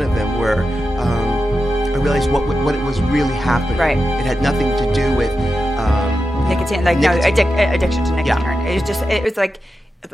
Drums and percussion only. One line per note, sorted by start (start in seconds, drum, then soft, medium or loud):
0.06 taiko medium
0.78 taiko medium
2.23 taiko medium
2.96 taiko medium
3.69 taiko medium
5.13 taiko medium
5.86 taiko medium
6.59 taiko medium
8.05 taiko medium
8.77 taiko medium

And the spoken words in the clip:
of them. Where um, I realized what what it was really happening. Right. It had nothing to do with um, you know, nicotine, like no addic- addiction to nicotine. Yeah. Or, it was just it was like.